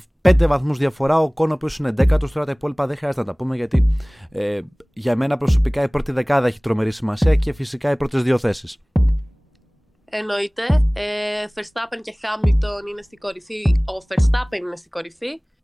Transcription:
0.26 kick loud
2.00 kick loud
3.74 kick loud
5.48 kick loud
7.22 kick loud
8.96 kick loud
10.70 kick loud
12.44 kick loud
13.66 kick medium
14.18 kick loud

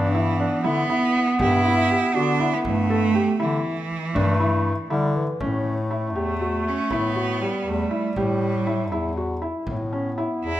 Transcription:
0.00 0.49 G2 medium
0.00 0.67 E3 loud
0.00 3.84 B3 loud
0.14 0.30 E4 medium
0.40 0.56 D4 medium
0.64 0.85 D3 medium
0.64 1.40 B3 loud
0.64 0.80 E4 medium
0.90 1.21 E4 medium
1.15 frame drum soft
1.39 1.99 G2 medium
1.39 2.16 E4 loud
1.39 1.56 G4 medium
1.39 frame drum medium
1.65 1.81 E4 medium
1.91 2.06 G4 medium
2.14 2.55 D3 medium
2.14 2.55 D4 loud
2.14 2.31 F#4 medium
2.39 2.72 E4 medium
2.39 frame drum soft
2.54 2.64 B3 medium
2.65 3.24 G2 medium
2.65 3.43 A3 loud
2.65 frame drum medium
2.90 3.06 A4 medium
2.90 frame drum soft
3.15 3.31 G4 medium
3.40 3.60 D3 medium
3.40 5.16 E3 medium
3.40 3.71 E4 medium
3.91 frame drum soft
4.14 4.75 G2 loud
4.14 4.86 A3 loud
4.14 4.31 D4 medium
4.14 frame drum medium
4.40 4.72 E4 medium
4.40 frame drum soft
4.66 frame drum soft
4.90 5.30 D3 medium
4.90 5.18 G3 medium
4.90 5.22 E4 medium
5.15 5.40 E3 medium
5.15 frame drum soft
5.40 6.17 A2 medium
5.40 7.43 A3 loud
5.40 5.72 C#4 medium
5.40 frame drum medium
5.91 6.06 E4 medium
6.15 6.75 E2 medium
6.15 6.70 A3 medium
6.15 6.31 G4 medium
6.41 6.72 F#4 medium
6.68 6.95 C#4 medium
6.90 7.50 A2 medium
6.90 7.70 B3 medium
6.90 7.07 E4 medium
6.90 frame drum medium
7.16 7.32 F#4 medium
7.42 9.41 G3 medium
7.42 7.73 G4 medium
7.66 7.86 E2 medium
7.66 8.19 A3 medium
7.66 frame drum soft
7.91 8.07 E4 medium
8.16 8.93 A2 medium
8.16 9.18 G3 medium
8.16 8.48 G4 medium
8.16 frame drum medium
8.67 8.83 E4 medium
8.92 9.51 E2 medium
8.92 9.08 E4 medium
9.17 9.33 F#4 medium
9.42 9.73 E4 medium
9.67 10.27 A2 medium
9.67 10.59 B3 medium
9.67 frame drum medium
9.93 10.08 C#4 medium
10.18 10.49 E4 medium
10.42 10.59 E2 medium
10.42 10.59 E4 medium
10.42 frame drum soft

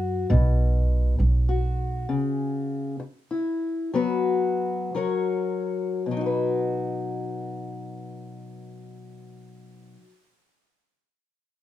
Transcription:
0.00 0.25 F#2 medium
0.00 0.26 F#4 soft
0.30 1.15 B1 medium
0.30 1.17 B2 medium
1.19 2.05 B1 medium
1.19 muted steel-string acoustic guitar stroke medium
1.49 2.05 F#4 soft
2.09 2.98 C#3 medium
3.00 muted steel-string acoustic guitar stroke medium
3.31 3.90 E4 soft
3.94 4.93 F#3 medium
3.94 4.95 B3 soft
3.94 4.92 F#4 soft
3.94 4.92 B4 medium
4.95 6.10 F#3 soft
4.95 6.01 F#4 soft
4.95 6.02 A#4 soft
4.95 6.02 C#5 soft
6.06 9.95 B2 soft
6.11 10.00 F#3 soft
6.17 10.06 D#4 soft
6.21 10.10 F#4 soft
6.26 10.15 B4 soft

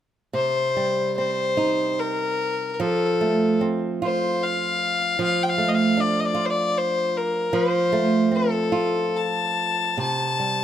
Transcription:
0.33 2.79 C3 medium
0.33 1.13 C5 medium
0.77 2.88 G3 soft
1.18 3.61 C4 soft
1.18 2.01 C5 medium
1.57 2.88 D#4 medium
1.99 2.74 A#4 medium
2.74 2.83 A#4 soft
2.80 5.19 F3 medium
2.80 3.62 A4 medium
3.21 5.57 A3 soft
3.61 5.28 C4 soft
4.02 6.34 F4 medium
4.02 4.45 C5 medium
4.43 5.21 F5 medium
5.19 7.53 F3 medium
5.24 5.44 F5 medium
5.43 5.51 G5 medium
5.49 5.70 F5 medium
5.58 7.92 A3 soft
5.69 5.76 D#5 medium
5.74 6.02 F5 medium
5.97 7.61 D4 medium
5.97 6.21 D5 medium
6.20 6.27 D#5 medium
6.25 6.47 D5 medium
6.34 8.72 F4 medium
6.46 6.51 C5 medium
6.50 6.79 D5 medium
6.77 7.19 C5 medium
7.17 7.57 A#4 medium
7.53 9.98 F3 medium
7.53 8.37 C5 medium
7.92 10.06 A3 soft
8.31 10.63 C4 soft
8.31 9.18 A4 medium
8.72 10.06 F4 medium
9.17 9.99 A5 medium
9.97 10.63 C3 medium
9.97 10.63 A5 medium
10.40 10.63 G3 soft

